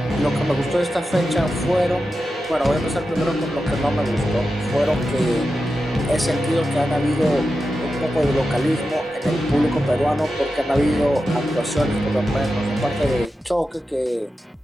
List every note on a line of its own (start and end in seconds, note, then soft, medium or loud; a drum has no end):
0.00 0.10 B3 loud
0.10 0.58 C#1 loud
0.10 0.59 C#2 loud
0.10 0.60 C#3 loud
0.10 kick loud
0.10 crash medium
0.60 muted distorted electric guitar stroke medium
0.60 muted picked electric bass stroke soft
0.60 crash medium
0.65 muted distorted electric guitar stroke medium
1.11 muted distorted electric guitar stroke medium
1.11 muted picked electric bass stroke soft
1.11 snare loud
1.11 crash medium
1.36 1.61 B1 loud
1.36 1.61 B2 medium
1.36 1.61 B3 loud
1.36 kick loud
1.41 1.63 B3 loud
1.62 2.10 C#1 medium
1.62 2.03 C#2 medium
1.62 crash medium
2.14 crash medium
2.64 2.88 E1 loud
2.64 2.88 E2 loud
2.64 2.89 E3 loud
2.64 kick loud
2.64 crash medium
3.15 snare loud
3.15 crash medium
3.66 4.64 G#1 loud
3.66 4.66 G#2 medium
3.66 4.67 G#3 medium
3.66 kick loud
3.66 crash medium
4.17 kick loud
4.17 crash medium
4.68 4.92 C#1 medium
4.68 4.92 C#2 medium
4.68 crash medium
4.93 5.91 B1 medium
4.93 5.93 B2 medium
4.93 5.93 B3 loud
4.93 kick loud
5.18 snare loud
5.18 crash medium
5.70 crash medium
5.95 7.18 C#1 loud
5.95 7.20 C#2 medium
5.95 7.20 C#3 loud
5.95 kick loud
6.21 crash medium
6.72 crash medium
7.20 8.19 B1 loud
7.20 8.21 B2 loud
7.20 8.21 B3 loud
7.20 snare loud
7.20 crash medium
7.73 crash medium
8.22 8.70 C#1 medium
8.22 8.71 C#2 loud
8.22 8.72 C#3 loud
8.22 kick loud
8.22 crash medium
8.72 muted picked electric bass stroke soft
8.72 muted distorted electric guitar stroke medium
8.72 crash medium
9.23 muted picked electric bass stroke soft
9.23 muted distorted electric guitar stroke medium
9.23 snare loud
9.23 crash medium
9.48 9.73 B1 medium
9.48 9.73 B2 medium
9.48 9.73 B3 loud
9.48 kick loud
9.74 10.21 C#1 medium
9.74 10.15 C#2 medium
9.74 crash medium
10.24 crash medium
10.74 10.99 E1 loud
10.74 10.99 E2 medium
10.74 10.99 E3 loud
10.74 kick loud
10.74 crash medium
11.26 snare loud
11.26 crash medium
11.75 12.74 G#1 loud
11.75 12.76 G#2 medium
11.75 12.76 G#3 loud
11.75 kick loud
11.75 crash medium
12.27 kick loud
12.27 crash medium
12.76 13.01 C#1 medium
12.76 13.01 C#2 medium
12.76 crash medium
13.01 13.25 B1 medium
13.01 13.25 B2 loud
13.01 13.25 B3 medium
13.01 kick loud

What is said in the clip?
Lo que me gustó de esta fecha fueron, bueno, voy a empezar primero con lo que no me gustó, fueron que he sentido que han habido un poco de localismo en el público peruano porque han habido actuaciones por lo menos de parte de Choque que